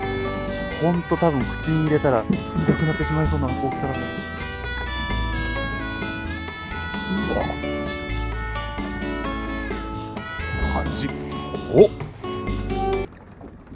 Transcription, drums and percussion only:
0.02 high bongo medium
0.02 high conga soft
0.02 long guiro medium
0.02 claves medium
0.02 maracas medium
0.25 high conga soft
0.48 high bongo medium
0.48 high conga medium
0.48 short guiro medium
0.48 maracas medium
0.71 high conga soft
0.71 short guiro medium
0.71 claves medium
0.71 maracas soft
0.94 high bongo medium
0.94 high conga soft
0.94 long guiro medium
0.94 maracas medium
1.18 high conga soft
1.40 high bongo medium
1.40 low bongo medium
1.40 high conga medium
1.40 short guiro medium
1.40 claves medium
1.40 maracas medium
1.63 short guiro medium
1.63 maracas soft
1.86 high bongo medium
1.86 high conga soft
1.86 long guiro medium
1.86 maracas medium
2.10 high bongo soft
2.10 high conga soft
2.32 high bongo medium
2.32 high conga loud
2.32 short guiro medium
2.32 claves medium
2.32 maracas medium
2.55 high bongo soft
2.55 high conga soft
2.55 short guiro medium
2.55 maracas soft
2.79 high bongo medium
2.79 high conga soft
2.79 long guiro medium
2.79 maracas medium
2.94 high bongo medium
3.02 high conga soft
3.02 claves medium
3.02 maracas medium
3.10 low bongo medium
3.24 low bongo medium
3.24 high conga medium
3.24 short guiro medium
3.24 maracas medium
3.48 short guiro medium
3.48 maracas soft
3.56 low bongo medium
3.71 high bongo medium
3.71 high conga soft
3.71 long guiro medium
3.71 claves medium
3.71 maracas medium
3.94 high conga soft
3.94 maracas medium
4.17 high bongo medium
4.17 high conga medium
4.17 short guiro medium
4.17 maracas medium
4.40 high conga soft
4.40 short guiro medium
4.40 claves medium
4.40 maracas soft
4.63 high bongo medium
4.63 high conga soft
4.63 long guiro medium
4.63 maracas medium
4.86 high conga soft
4.86 maracas medium
5.09 high bongo medium
5.09 low bongo medium
5.09 high conga medium
5.09 short guiro medium
5.09 claves medium
5.09 maracas medium
5.32 short guiro medium
5.32 maracas soft
5.55 high bongo medium
5.55 high conga soft
5.55 long guiro medium
5.55 maracas medium
5.78 high bongo soft
5.78 high conga soft
5.78 maracas medium
6.01 high bongo medium
6.01 high conga medium
6.01 short guiro medium
6.01 claves medium
6.01 maracas medium
6.25 high bongo soft
6.25 high conga soft
6.25 short guiro medium
6.25 maracas soft
6.47 high bongo medium
6.47 high conga soft
6.47 long guiro medium
6.47 maracas medium
6.70 high conga soft
6.70 claves medium
6.70 maracas medium
6.93 high bongo medium
6.93 low bongo medium
6.93 high conga medium
6.93 short guiro medium
6.93 maracas medium
7.17 high bongo soft
7.17 short guiro medium
7.17 maracas soft
7.39 high bongo medium
7.39 high conga soft
7.39 long guiro medium
7.39 claves medium
7.39 maracas medium
7.63 high conga soft
7.86 high bongo medium
7.86 high conga loud
7.86 short guiro medium
7.86 maracas medium
8.09 high conga soft
8.09 short guiro medium
8.09 claves medium
8.09 maracas soft
8.32 high bongo medium
8.32 high conga soft
8.32 long guiro medium
8.32 maracas medium
8.55 high conga soft
8.78 high bongo medium
8.78 low bongo medium
8.78 high conga medium
8.78 short guiro medium
8.78 claves medium
8.78 maracas medium
9.01 high conga medium
9.01 short guiro medium
9.01 maracas soft
9.24 high bongo medium
9.24 high conga soft
9.24 long guiro medium
9.24 maracas medium
9.47 high bongo soft
9.47 high conga soft
9.47 maracas medium
9.70 high bongo medium
9.70 high conga medium
9.70 short guiro medium
9.70 claves medium
9.70 maracas medium
9.94 high bongo soft
9.94 high conga soft
9.94 short guiro medium
9.94 maracas soft
10.16 high bongo medium
10.16 high conga soft
10.16 long guiro medium
10.16 maracas medium
10.39 high conga soft
10.39 claves medium
10.39 maracas medium
10.62 high bongo medium
10.62 high conga medium
10.62 short guiro medium
10.62 maracas medium
10.85 low bongo loud
10.85 low conga medium
10.85 short guiro medium
10.85 maracas soft
11.08 high bongo medium
11.08 high conga soft
11.08 long guiro medium
11.08 claves medium
11.08 maracas medium
11.32 high bongo soft
11.32 high conga soft
11.32 maracas soft
11.55 high bongo medium
11.55 high conga medium
11.55 short guiro medium
11.55 maracas soft
11.78 high conga soft
11.78 low conga medium
11.78 short guiro medium
11.78 claves medium
11.78 maracas medium
12.00 high bongo medium
12.00 high conga soft
12.00 low conga medium
12.00 long guiro medium
12.00 maracas medium
12.24 high bongo soft
12.24 high conga soft
12.24 maracas soft
12.47 high bongo soft
12.47 low bongo medium
12.47 high conga medium
12.47 short guiro medium
12.47 claves medium
12.47 maracas soft
12.70 high bongo soft
12.70 high conga medium
12.70 short guiro medium
12.70 maracas medium
12.93 high bongo medium
12.93 long guiro medium
12.93 maracas medium

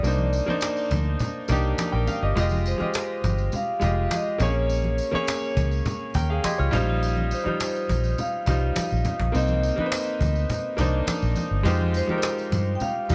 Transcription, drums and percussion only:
0.04 tambourine soft
0.18 high conga medium
0.33 tambourine medium
0.48 high conga medium
0.61 cajon slap loud
0.61 tambourine medium
0.77 tambourine soft
0.91 cajon bass medium
0.91 tambourine soft
0.91 high conga medium
1.06 cajon slap soft
1.19 cajon bass medium
1.19 tambourine soft
1.19 muted conga soft
1.19 low conga medium
1.48 cajon bass medium
1.48 tambourine soft
1.48 muted conga soft
1.48 high conga soft
1.78 cajon slap loud
1.78 tambourine medium
1.78 muted conga soft
1.78 high conga medium
2.07 tambourine medium
2.07 high conga medium
2.07 low conga medium
2.37 cajon bass loud
2.37 tambourine medium
2.37 muted conga soft
2.49 tambourine soft
2.49 high conga medium
2.66 cajon slap soft
2.66 tambourine soft
2.81 high conga medium
2.94 cajon slap loud
2.94 tambourine medium
3.24 cajon bass medium
3.24 tambourine soft
3.24 muted conga soft
3.24 high conga medium
3.38 cajon slap soft
3.38 tambourine soft
3.52 cajon slap soft
3.52 tambourine soft
3.52 muted conga soft
3.52 low conga medium
3.81 cajon bass medium
3.81 tambourine medium
3.81 muted conga soft
3.81 high conga soft
4.11 cajon slap loud
4.11 tambourine medium
4.11 muted conga soft
4.11 high conga medium
4.40 cajon bass loud
4.40 cajon slap soft
4.40 tambourine soft
4.40 high conga medium
4.40 low conga medium
4.69 cajon slap medium
4.69 tambourine medium
4.84 high conga medium
4.98 cajon slap soft
4.98 tambourine medium
5.12 high conga medium
5.27 cajon slap loud
5.27 tambourine medium
5.27 muted conga soft
5.57 cajon bass medium
5.57 tambourine soft
5.57 muted conga soft
5.57 high conga medium
5.71 cajon slap soft
5.71 tambourine soft
5.85 cajon bass medium
5.85 tambourine soft
5.85 low conga medium
6.14 cajon bass medium
6.14 tambourine medium
6.14 high conga soft
6.44 cajon slap loud
6.44 tambourine medium
6.44 muted conga soft
6.44 high conga medium
6.73 cajon bass loud
6.73 cajon slap soft
6.73 tambourine medium
6.73 muted conga soft
6.73 high conga medium
6.73 low conga medium
7.02 cajon slap medium
7.02 tambourine soft
7.02 muted conga soft
7.17 high conga medium
7.31 cajon slap soft
7.31 tambourine medium
7.31 muted conga soft
7.46 high conga medium
7.60 cajon slap loud
7.60 tambourine medium
7.76 tambourine soft
7.89 cajon bass medium
7.89 tambourine soft
7.89 high conga medium
8.04 cajon slap soft
8.04 tambourine soft
8.18 cajon slap soft
8.18 tambourine soft
8.18 low conga medium
8.46 cajon bass medium
8.46 tambourine soft
8.46 muted conga soft
8.46 high conga soft
8.76 cajon slap loud
8.76 tambourine medium
8.76 muted conga soft
8.76 high conga medium
8.91 tambourine soft
9.05 cajon bass medium
9.05 cajon slap soft
9.05 tambourine soft
9.05 muted conga soft
9.05 high conga medium
9.05 low conga medium
9.20 cajon bass loud
9.34 cajon slap medium
9.34 tambourine soft
9.34 muted conga soft
9.48 tambourine soft
9.48 high conga medium
9.63 cajon slap soft
9.63 tambourine medium
9.63 muted conga soft
9.78 high conga medium
9.92 cajon slap loud
9.92 tambourine medium
9.92 muted conga soft
10.21 cajon bass medium
10.21 tambourine soft
10.21 high conga medium
10.35 cajon slap soft
10.35 tambourine soft
10.49 cajon bass medium
10.49 tambourine soft
10.49 muted conga soft
10.49 low conga medium
10.78 cajon bass medium
10.78 tambourine soft
10.78 muted conga soft
10.78 high conga soft
11.07 cajon slap loud
11.07 tambourine medium
11.07 muted conga soft
11.07 high conga medium
11.22 tambourine soft
11.36 cajon slap soft
11.36 tambourine soft
11.36 muted conga soft
11.36 high conga medium
11.36 low conga medium
11.65 cajon bass loud
11.65 tambourine medium
11.81 high conga medium
11.94 cajon slap soft
11.94 tambourine medium
11.94 muted conga soft
12.09 high conga medium
12.22 cajon slap loud
12.22 tambourine medium
12.22 muted conga soft
12.38 tambourine soft
12.52 cajon bass medium
12.52 tambourine soft
12.52 muted conga soft
12.52 high conga medium
12.67 cajon slap soft
12.80 cajon slap soft
12.80 tambourine soft
12.80 low conga medium
13.09 cajon bass medium
13.09 tambourine medium
13.09 high conga soft

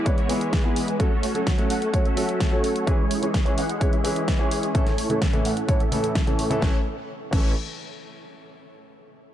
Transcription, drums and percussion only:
0.06 kick loud
0.06 closed hi-hat medium
0.18 closed hi-hat soft
0.29 open hi-hat loud
0.41 closed hi-hat medium
0.53 kick loud
0.53 snare loud
0.53 closed hi-hat medium
0.76 open hi-hat loud
0.88 closed hi-hat soft
1.00 kick loud
1.00 closed hi-hat medium
1.23 open hi-hat loud
1.35 closed hi-hat soft
1.47 kick loud
1.47 snare loud
1.47 closed hi-hat medium
1.58 closed hi-hat soft
1.70 open hi-hat loud
1.82 closed hi-hat soft
1.94 kick loud
1.94 closed hi-hat medium
2.05 closed hi-hat soft
2.17 open hi-hat loud
2.29 closed hi-hat medium
2.40 kick loud
2.40 snare loud
2.40 closed hi-hat medium
2.64 open hi-hat medium
2.76 closed hi-hat soft
2.87 kick loud
2.87 closed hi-hat medium
3.11 open hi-hat loud
3.23 closed hi-hat medium
3.34 kick loud
3.34 snare loud
3.34 closed hi-hat medium
3.46 closed hi-hat soft
3.58 open hi-hat loud
3.69 closed hi-hat medium
3.81 kick loud
3.81 closed hi-hat medium
3.93 closed hi-hat soft
4.05 open hi-hat loud
4.16 closed hi-hat medium
4.28 kick loud
4.28 snare loud
4.28 closed hi-hat medium
4.51 open hi-hat medium
4.63 closed hi-hat medium
4.75 kick loud
4.75 closed hi-hat medium
4.87 snare soft
4.87 closed hi-hat soft
4.98 open hi-hat loud
5.10 closed hi-hat medium
5.22 kick loud
5.22 snare loud
5.22 closed hi-hat medium
5.33 closed hi-hat soft
5.45 open hi-hat medium
5.57 closed hi-hat medium
5.69 kick loud
5.69 closed hi-hat medium
5.80 closed hi-hat soft
5.92 open hi-hat loud
6.04 closed hi-hat medium
6.15 kick loud
6.15 snare loud
6.15 closed hi-hat medium
6.27 closed hi-hat soft
6.39 open hi-hat loud
6.51 closed hi-hat medium
6.62 kick loud
6.62 snare medium
7.33 kick loud
7.33 crash medium

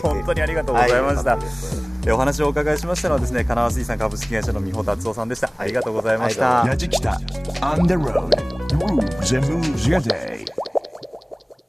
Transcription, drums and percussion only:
0.05 kick loud
0.05 closed hi-hat medium
0.36 kick loud
0.36 closed hi-hat medium
0.47 closed hi-hat medium
0.68 closed hi-hat medium
0.78 closed hi-hat medium
0.88 clap loud
1.09 kick medium
1.09 closed hi-hat medium
1.41 closed hi-hat medium
1.72 kick loud
1.72 closed hi-hat medium
2.03 kick loud
2.03 closed hi-hat medium
2.13 closed hi-hat medium
2.34 closed hi-hat medium
2.45 closed hi-hat medium
2.76 cross-stick loud
2.76 closed hi-hat medium
2.97 clap loud
3.07 kick loud
3.18 kick loud
3.18 open hi-hat medium
3.38 kick loud
3.38 closed hi-hat medium
3.70 kick medium
3.70 closed hi-hat medium
3.80 closed hi-hat medium
4.01 closed hi-hat medium
4.11 closed hi-hat medium
4.22 clap loud
4.43 kick medium
4.43 closed hi-hat medium
4.74 closed hi-hat medium
5.05 closed hi-hat medium
5.36 closed hi-hat medium
5.47 closed hi-hat medium
5.68 closed hi-hat medium
5.75 closed hi-hat medium
5.82 closed hi-hat medium
6.09 cross-stick loud
6.09 closed hi-hat medium
6.30 clap loud
6.51 closed hi-hat medium
6.51 open hi-hat soft
6.58 closed hi-hat medium
6.65 closed hi-hat medium
6.72 kick loud
6.72 closed hi-hat medium
7.03 kick medium
7.03 closed hi-hat medium
7.14 closed hi-hat medium
7.35 closed hi-hat medium
7.45 closed hi-hat medium
7.55 clap loud
7.76 kick medium
7.76 closed hi-hat medium
8.07 closed hi-hat medium
8.39 kick loud
8.39 closed hi-hat medium
8.70 kick medium
8.70 closed hi-hat medium
8.80 closed hi-hat medium
9.01 closed hi-hat medium
9.11 closed hi-hat medium
9.43 cross-stick loud
9.43 closed hi-hat medium
9.64 clap loud
9.74 kick medium
9.84 kick loud
9.84 open hi-hat soft

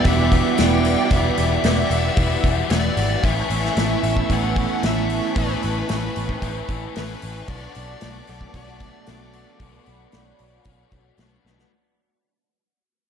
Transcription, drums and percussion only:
0.05 kick medium
0.05 open hi-hat medium
0.32 kick medium
0.32 open hi-hat medium
0.58 snare loud
0.58 open hi-hat medium
0.85 open hi-hat medium
1.11 kick loud
1.11 open hi-hat medium
1.38 open hi-hat medium
1.64 snare loud
1.64 open hi-hat medium
1.91 open hi-hat medium
2.17 kick loud
2.17 open hi-hat medium
2.44 kick medium
2.44 open hi-hat medium
2.70 snare loud
2.70 open hi-hat medium
2.97 open hi-hat medium
3.24 kick loud
3.24 open hi-hat medium
3.50 open hi-hat medium
3.65 snare soft
3.77 snare loud
3.77 open hi-hat medium
4.04 open hi-hat medium
4.17 kick medium
4.30 kick medium
4.30 open hi-hat medium
4.56 kick medium
4.56 open hi-hat soft
4.83 snare loud
4.83 open hi-hat medium
5.10 open hi-hat soft
5.36 kick loud
5.36 open hi-hat medium
5.63 open hi-hat soft
5.89 snare loud
5.89 open hi-hat medium
6.16 open hi-hat soft
6.29 kick medium
6.42 kick medium
6.42 open hi-hat medium
6.69 kick medium
6.69 open hi-hat soft
6.96 snare medium
6.96 open hi-hat medium
7.22 open hi-hat medium
7.48 kick loud
7.48 open hi-hat medium
7.75 open hi-hat medium
8.01 snare loud
8.01 open hi-hat medium
8.27 open hi-hat soft
8.41 kick medium
8.54 kick medium
8.54 open hi-hat medium
8.80 kick medium
8.80 open hi-hat soft
9.07 snare loud
9.07 open hi-hat medium
9.33 open hi-hat medium
9.60 kick loud
9.60 open hi-hat medium
9.86 open hi-hat soft
10.12 snare medium
10.12 open hi-hat medium
10.39 open hi-hat soft
10.65 kick medium
10.65 open hi-hat medium
10.92 kick medium
10.92 open hi-hat soft
11.18 snare loud
11.18 open hi-hat medium
11.46 snare medium
11.59 snare medium

